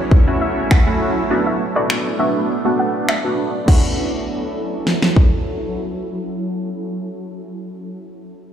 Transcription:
Already playing: F#3 A3 C#4 E4 F#4 C#5
0.11 kick
0.27 A3 C#4 E4 F#4
0.41 E5
0.71 F#5, finger snap, kick
0.87 A3 C#4 E4 F#4
1.30 A3 B3 D4 F#4
1.46 E5
1.76 A3 B3 D4 F#4 D5
1.90 finger snap
2.19 A3 B3 D4 F#4 E5
2.65 A3 B3 D4 F#4
2.79 F#5
3.09 E5, finger snap
3.24 A3 B3 D4 F#4
3.66 F#3 A3 C#4 E4 A4 F#5, kick, crash
3.70 F#4
4.87 snare
5.02 snare
5.16 kick

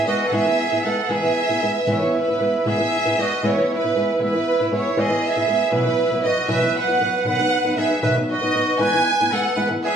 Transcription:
0.07 G#3 B3 E4 F#4 B4 D#5
0.26 A4 F#5
0.31 E3 G#3 B3 E4 G#4 B4 E5
0.47 B3 E4 B4
0.72 B3 E4 B4
0.83 G#3 B3 E4 A4 B4 F#5
1.09 E3 G#3 B3 E4 G#4 B4 E5
1.23 B3 E4 B4
1.49 B3 E4 B4
1.63 G#3 B3 E4 B4
1.87 E3 G#3 B3 E4 B4
1.91 C#5
2.01 B3 E4 B4
2.17 E4 B4
2.28 B3 E4 B4
2.40 G#3 B3 E4 B4
2.65 E3 G#3 B3 E4 G#4 B4 E5
2.78 B3 E4 B4
3.05 B3 E4 B4
3.17 G#3 B3 E4 F#4 B4 D#5
3.43 E3 G#3 B3 E4 B4 C#5
3.58 B3 E4 B4
3.73 E4 B4
3.84 B3 E4 B4
3.95 G#3 B3 E4 B4
4.19 E3 G#3 B3 E4 B4
4.34 B3 E4 B4
4.60 B3 E4 B4
4.71 G#3 B3 E4 B4
4.76 C#5
4.96 E3 G#3 B3 E4 G#4 B4
5.01 D#5
5.10 B3 E4 B4
5.27 G#4 E5
5.36 B3 E4 B4
5.48 G#3 B3 E4 B4
5.71 B2 E3 F#3 B3 E4 B4
5.85 F#3 B3 E4 B4
6.11 F#3 B3 E4 B4
6.24 F#3 B3 E4 F#4 B4 D#5
6.48 B2 E3 F#3 B3 E4 B4 E5
6.61 F#3 B3 E4 B4
6.78 B4 F#5
6.88 F#3 B3 E4 B4
7.00 F#3 B3 E4 B4
7.24 B2 D#3 F#3 B3 D#4 B4 F#5
7.39 F#3 B3 D#4 B4
7.64 F#3 B3 D#4 B4
7.76 F#3 B3 D#4 G#4 B4 E5
8.02 B2 D#3 F#3 B3 D#4 B4 E5
8.16 F#3 B3 D#4 B4
8.31 F#4 D#5
8.41 F#3 B3 D#4 B4
8.54 F#3 B3 D#4 B4
8.79 E3 G#3 B3 E4 B4 G#5
8.93 B3 E4 B4
9.21 B3 E4 B4
9.31 G#3 B3 E4 A4 B4 F#5
9.55 E3 G#3 B3 E4 B4 F#5
9.69 B3 E4 B4
9.84 G#4 E5

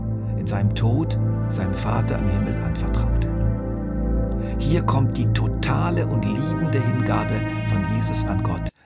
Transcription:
Already playing: A1 A2 E3 G3 C4 D4
4.95 D#4

